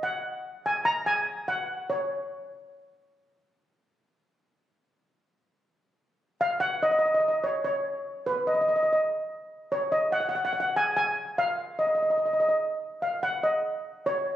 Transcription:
0.03 F#5
0.66 G#5
0.85 A#5
1.06 G#5
1.48 F#5
1.90 C#5
6.41 F5
6.60 F#5
6.83 D#5
6.91 D#5
6.99 D#5
7.06 D#5
7.14 D#5
7.20 D#5
7.28 D#5
7.44 C#5
7.64 C#5
8.26 B4
8.47 D#5
8.54 D#5
8.61 D#5
8.68 D#5
8.76 D#5
8.83 D#5
8.93 D#5
9.72 C#5
9.92 D#5
10.12 F#5
10.20 F#5
10.29 F#5
10.35 F#5
10.45 F#5
10.53 F#5
10.60 F#5
10.76 G#5
10.97 G#5
11.38 F5
11.79 D#5
11.87 D#5
11.95 D#5
12.02 D#5
12.10 D#5
12.18 D#5
12.26 D#5
12.33 D#5
12.40 D#5
12.49 D#5
13.02 F5
13.23 F#5
13.43 D#5
14.06 C#5

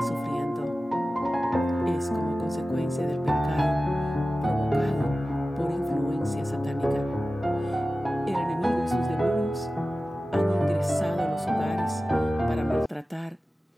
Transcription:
Already playing: A#2 C#5 F5 C6
0.01 C#4
0.32 F4
0.62 C#4
0.92 F3 A#5
1.16 C6
1.22 C#4 A#5
1.34 G#5
1.43 A#5
1.52 F2 C5 A5
1.81 F3
2.11 A3
2.40 F3
2.70 C3
2.98 F3
3.28 D2 F#5 A5
3.58 D3 E5 G#5
3.86 F#3
4.15 D3
4.43 A2 F#5
4.71 D3 G#4 F5
5.00 C#2
5.29 C#3
5.60 F3
5.90 C#3
6.21 G#2
6.52 C#3
6.82 C#2 F4 G#4 C#5
7.13 G#2
7.43 F3 F5
7.73 F#5
8.04 C#3 G#5
8.35 A#5
8.63 E2 B4 G#5
8.91 B2 F#5
9.19 G#3 G#4 B4 E5
9.77 E3
10.33 G2 G4 A4 D5
10.61 D3 D5
10.89 D4 E5
11.18 F#5
11.47 A3 G5
11.78 A5
12.09 D#2 A#4 G5
12.39 A#2 F5
12.70 G3 G4 A#4 D#5

